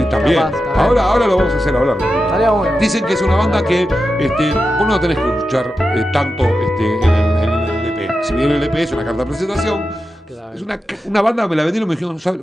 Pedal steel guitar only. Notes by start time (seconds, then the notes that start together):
Already playing: D#5
0.14 C#5
0.53 B4
1.40 B4
2.03 D#5
2.66 C#5
3.04 B4
3.67 A4
3.92 C#5
4.30 E5
4.56 F#5
5.17 D#5
5.80 F#5
6.44 B4
7.08 D#5
7.47 E5
7.70 E5
8.09 D#5
8.32 D#5
8.43 E5
9.59 E5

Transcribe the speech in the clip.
Sí, también. capaz, también. Ahora, ahora lo vamos a hacer hablar con la guitarra. Dicen que es una banda que este, vos no la tenés que escuchar eh, tanto este, en, el, en el LP. Si bien el LP es una carta de presentación, Claro. es una, una banda, me la vendieron y me dijeron, ¿sabes?